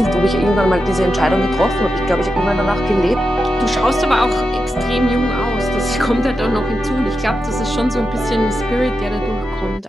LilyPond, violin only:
\new Staff \with { instrumentName = "Violin" } { \time 3/4 \key e \minor \tempo 4 = 75 g'8 a'8 g'2 | fis'4 fis'2 | g'2 g'4 | d'4 a'8 g'8 fis'8 e'8 | }